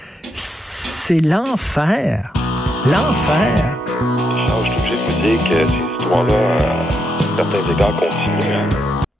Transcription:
0.24 closed hi-hat
0.84 closed hi-hat
1.46 closed hi-hat
2.35 fingered electric bass B1, distorted electric guitar B2 F#3 B3, harmonium A3 D#4 F#4 B4, kick, closed hi-hat
2.66 kick, closed hi-hat
2.82 distorted electric guitar F#3 B3
2.95 fingered electric bass D#2, distorted electric guitar B2 F#3 B3, closed hi-hat
3.10 distorted electric guitar F#3 B3
3.27 distorted electric guitar B2 F#3 B3, closed hi-hat
3.41 fingered electric bass A1, muted distorted electric guitar stroke
3.57 kick, closed hi-hat
3.86 distorted electric guitar B2 F#3 B3, closed hi-hat
4.01 fingered electric bass B2, muted distorted electric guitar stroke
4.17 distorted electric guitar B2 F#3 B3, closed hi-hat
4.47 fingered electric bass B1, distorted electric guitar B2 F#3 B3, kick, closed hi-hat
4.78 kick, closed hi-hat
4.93 distorted electric guitar F#3 B3
5.08 fingered electric bass D#2, distorted electric guitar B2 F#3 B3, closed hi-hat
5.23 distorted electric guitar F#3 B3
5.38 distorted electric guitar B2 F#3 B3, closed hi-hat
5.53 fingered electric bass A1, muted distorted electric guitar stroke
5.69 kick, closed hi-hat
5.99 distorted electric guitar B2 F#3 B3, closed hi-hat
6.14 fingered electric bass B2, muted distorted electric guitar stroke
6.29 distorted electric guitar B2 F#3 B3, kick, closed hi-hat
6.59 fingered electric bass E2, distorted electric guitar E2 B2 E3, harmonium G#3 D4 E4, kick, closed hi-hat
6.90 kick, snare, closed hi-hat
7.06 distorted electric guitar B2 E3
7.20 distorted electric guitar E2 B2 E3, fingered electric bass G#2, snare, closed hi-hat
7.36 distorted electric guitar B2 E3
7.50 distorted electric guitar E2 B2 E3, closed hi-hat
7.65 fingered electric bass D2, muted distorted electric guitar stroke
7.81 kick, closed hi-hat
8.11 distorted electric guitar E2 B2 E3, closed hi-hat
8.26 fingered electric bass G#2, muted distorted electric guitar stroke
8.41 distorted electric guitar E2 B2 E3, closed hi-hat
8.71 fingered electric bass C#2, distorted electric guitar C#3 G#3, harmonium C#4, kick, closed hi-hat
8.75 distorted electric guitar C#4

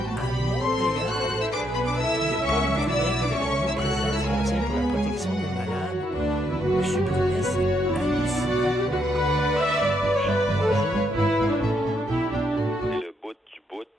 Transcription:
Already playing: double bass section A1, viola section F#4, violin section F#4 C5
0.06 cello section A3, violin section A5
0.16 double bass section B1, cello section B3, viola section G4, violin section G4 D5 B5
0.61 double bass section A1, cello section C4, viola section A4, violin section A4 C5 C6
0.96 cello section E4, violin section E6
1.06 cello section F#4, viola section C5, violin section F#6
1.40 cello section E4, violin section E6
1.52 double bass section B1, cello section D4, violin section G#4 B4 D6, viola section B4
1.75 cello section B3, violin section B5
1.85 cello section D4, violin section D6
1.97 double bass section C2, cello section E4, violin section A4 E5 E6, viola section E5
2.42 double bass section C#2, cello section C#4, violin section C#5 E5 C#6
2.52 violin section A#4 F#5
2.65 violin section C#5 E5
2.76 cello section D4, violin section A#4 F#5 D6
2.86 double bass section B1, cello section E4, violin section F#4 D5 E6, viola section D5
2.96 violin section B4 F#5
3.08 violin section F#4 D5
3.20 cello section D4, violin section B4 F#5 D6
3.31 double bass section C#2, cello section C#4, violin section C#5 E5 C#6, viola section C#5
3.42 violin section A4 C#5
3.53 violin section C#5 E5
3.65 cello section E4, violin section A4 C#5 E6
3.77 cello section F#4, viola section A4, violin section C#5 E5 F#6
3.88 violin section A4 C#5
3.98 violin section C#5 E5
4.10 cello section E4, violin section A4 C#5 E6
4.22 cello section G#3, viola section A#4, violin section C#5 F5 G#5
4.34 violin section B4 G#5
4.46 violin section C#5 F5
4.57 cello section A#3, violin section B4 G#5 A#5
4.69 cello section B3, viola section G#4, violin section C#5 F5 B5
4.82 violin section B4 G#5
4.93 cello section G#3, violin section C#5 F5 G#5
5.06 violin section B4 G#5
5.18 double bass section F#2, cello section F#3, violin section F#4 D5 F#5, viola section F#4
5.30 violin section B4 F#5
5.41 violin section F#4 D5
5.53 violin section B4 F#5
5.66 violin section F#4 C#5, viola section F#4 A#4
5.78 violin section A#4 F#5
5.89 violin section F#4 C#5, viola section F#4
6.01 viola section E4, violin section A#4 F#5
6.14 cello section D2, double bass section D2, violin section D4 B4, viola section D4
6.49 cello section E2, viola section E4, violin section E4
6.60 double bass section F#1, cello section F#2, violin section F#4, viola section F#4
6.95 cello section G2, viola section G4, violin section G4
7.06 double bass section F#1, cello section F#2, violin section F#4 C#5, viola section F#4
7.41 cello section B2, violin section B4, viola section B4
7.52 double bass section F#1, cello section F#2, violin section F#4, viola section F#4
7.87 cello section E2, violin section E4, viola section E4
7.98 double bass section B1, cello section B2, viola section D4, violin section D5 F#5
8.34 viola section E4
8.45 viola section F#4, violin section F#5
8.80 viola section G4
8.90 double bass section D2, cello section D3, viola section F#4, violin section B4 F#5
9.14 viola section B4
9.35 violin section D5
9.59 viola section E5
9.80 double bass section G1, cello section G2, violin section B4 E5, viola section D5
10.03 double bass section G1, cello section G2, violin section E5
10.15 viola section C#5
10.24 double bass section G1, cello section G2, viola section B4, violin section D5 E5
10.47 double bass section G1, cello section G2, violin section E5
10.61 viola section A4
10.70 double bass section G#1, cello section G#2, viola section B4, violin section C#5 F5
10.93 double bass section G#1, cello section G#2, violin section F5
11.15 double bass section G#1, cello section G#2, viola section E4, violin section B4 F5
11.38 double bass section G#1, cello section G#2, violin section F5
11.50 viola section D4
11.61 double bass section A1, cello section A2, viola section C#4, violin section A4 E5
11.84 double bass section A1, cello section A2, violin section E5
11.96 viola section D4
12.08 double bass section B1, cello section B2, viola section E4, violin section G4 G5
12.31 double bass section B1, cello section B2, viola section D4, violin section G5
12.56 double bass section A1, cello section A2, viola section F#4, violin section A4 D5
12.81 double bass section A1, cello section A2, violin section D5

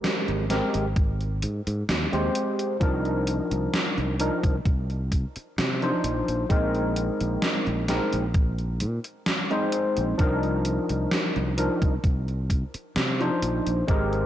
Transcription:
Already playing: tine electric piano G#3 C4 G4 A#4
0.04 snare, closed hi-hat
0.28 fretless electric bass G#1, closed hi-hat
0.50 tine electric piano G#3 C4 G4 A#4, snare, closed hi-hat
0.74 fretless electric bass G#1, closed hi-hat
0.96 kick, closed hi-hat
1.21 closed hi-hat
1.42 fretless electric bass G#2, closed hi-hat
1.67 fretless electric bass G#2, closed hi-hat
1.89 fretless electric bass D#2, snare, closed hi-hat
2.12 fretless electric bass D#2, tine electric piano G#3 C4 G4 C5, closed hi-hat
2.35 closed hi-hat
2.59 closed hi-hat
2.80 fretless electric bass C2, tine electric piano F3 D4 D#4 A#4, kick, closed hi-hat
3.05 closed hi-hat
3.27 closed hi-hat
3.51 fretless electric bass C2, closed hi-hat
3.74 snare, closed hi-hat
3.98 fretless electric bass C2, closed hi-hat
4.19 tine electric piano F3 D4 D#4 A#4, closed hi-hat
4.44 fretless electric bass C2, kick, closed hi-hat
4.65 fretless electric bass C2, kick, closed hi-hat
4.90 closed hi-hat
5.12 kick, closed hi-hat
5.36 muted fretless electric bass stroke, closed hi-hat
5.58 fretless electric bass C3, snare, closed hi-hat
5.82 tine electric piano F3 D4 D#4 C5, closed hi-hat
6.04 fretless electric bass A#1, closed hi-hat
6.28 fretless electric bass A#1, closed hi-hat
6.49 fretless electric bass A#1, tine electric piano G#3 C4 D#4 A#4, kick, closed hi-hat
6.75 closed hi-hat
6.96 closed hi-hat
7.21 fretless electric bass A#1, closed hi-hat
7.42 snare, closed hi-hat
7.67 fretless electric bass A#1, closed hi-hat
7.88 tine electric piano G#3 C4 D#4 A#4, snare, closed hi-hat
8.13 fretless electric bass A#1, closed hi-hat
8.34 kick, closed hi-hat
8.58 closed hi-hat
8.80 fretless electric bass A#2, closed hi-hat
9.04 closed hi-hat
9.26 snare, closed hi-hat
9.51 tine electric piano G#3 C4 D#4 C5, closed hi-hat
9.72 closed hi-hat
9.97 fretless electric bass A#1, closed hi-hat
10.17 fretless electric bass C2, tine electric piano F3 D4 D#4 A#4, kick, closed hi-hat
10.43 closed hi-hat
10.65 closed hi-hat
10.89 fretless electric bass C2, closed hi-hat
11.11 snare, closed hi-hat
11.36 fretless electric bass C2, closed hi-hat
11.57 tine electric piano F3 D4 D#4 A#4, closed hi-hat
11.82 fretless electric bass C2, kick, closed hi-hat
12.04 fretless electric bass C2, kick, closed hi-hat
12.28 closed hi-hat
12.50 kick, closed hi-hat
12.74 muted fretless electric bass stroke, closed hi-hat
12.96 fretless electric bass C3, snare, closed hi-hat
13.20 tine electric piano F3 D4 D#4 C5, closed hi-hat
13.43 fretless electric bass A#1, closed hi-hat
13.67 fretless electric bass A#1, closed hi-hat
13.87 fretless electric bass G#1, tine electric piano G#3 C4 G4 A#4, kick, closed hi-hat
14.13 closed hi-hat

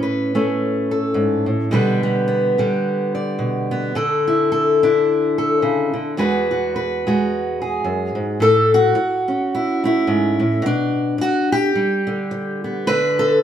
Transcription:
Already playing: steel-string acoustic guitar A2 C#4
0.03 steel-string acoustic guitar B4
0.35 steel-string acoustic guitar A3 C#4
0.91 steel-string acoustic guitar A4
1.14 steel-string acoustic guitar G#2
1.46 steel-string acoustic guitar A2
1.71 steel-string acoustic guitar B2 D3 G3 B3 B4
2.03 steel-string acoustic guitar G3
2.28 steel-string acoustic guitar B3
2.58 steel-string acoustic guitar D3 G3
3.15 steel-string acoustic guitar D5
3.39 steel-string acoustic guitar B2
3.71 steel-string acoustic guitar B3
3.95 steel-string acoustic guitar D3 A4
4.27 steel-string acoustic guitar E4
4.52 steel-string acoustic guitar A4
4.83 steel-string acoustic guitar D4 E4
5.38 steel-string acoustic guitar A4
5.62 steel-string acoustic guitar C#3
5.94 steel-string acoustic guitar D3
6.17 steel-string acoustic guitar E2 G#3 F#4 B4
6.51 steel-string acoustic guitar F#4
6.76 steel-string acoustic guitar B4
7.07 steel-string acoustic guitar G#3 F#4
7.62 steel-string acoustic guitar G#4
7.84 steel-string acoustic guitar F#2
8.15 steel-string acoustic guitar G#2
8.40 steel-string acoustic guitar A2 A4
8.74 steel-string acoustic guitar F#4
8.95 muted steel-string acoustic guitar stroke
9.28 steel-string acoustic guitar C#4
9.55 steel-string acoustic guitar E4
9.84 steel-string acoustic guitar A3 E4
10.07 steel-string acoustic guitar G#2
10.40 steel-string acoustic guitar A2
10.62 steel-string acoustic guitar B2 D4
11.18 steel-string acoustic guitar F#4, muted steel-string acoustic guitar stroke
11.52 steel-string acoustic guitar G4
11.75 steel-string acoustic guitar G3
12.07 steel-string acoustic guitar D3
12.31 muted steel-string acoustic guitar stroke
12.64 steel-string acoustic guitar B3
12.87 steel-string acoustic guitar D3 D4 B4
13.19 steel-string acoustic guitar A4

